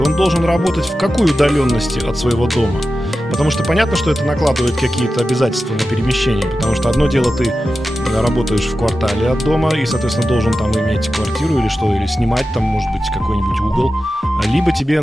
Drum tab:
HH |x-xx--x-x--xxxo-|x-xx--x-x--x--x-|x-xx--x-x--xxxo-|x-xx--x-x--x--x-|
CP |------------x---|--------x-------|------------x---|--------x-------|
SD |--------------r-|--------------r-|--------------r-|--------------r-|

HH |x-xx--x-x--xxxo-|x-xx--x-x--x--x-|x-xx--x-x--xxxo-|----------------|
CP |------------x---|--------x-------|------------x---|--------x-------|
SD |--------------r-|--------------r-|--------------r-|----------------|

HH |----------------|
CP |------------x---|
SD |----------------|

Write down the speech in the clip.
он должен работать в какой удаленности от своего дома? Потому что понятно, что это накладывает какие-то обязательства на перемещение. Потому что одно дело, ты работаешь в квартале от дома и, соответственно, должен там иметь квартиру или что, или снимать там, может быть, какой-нибудь угол. Либо тебе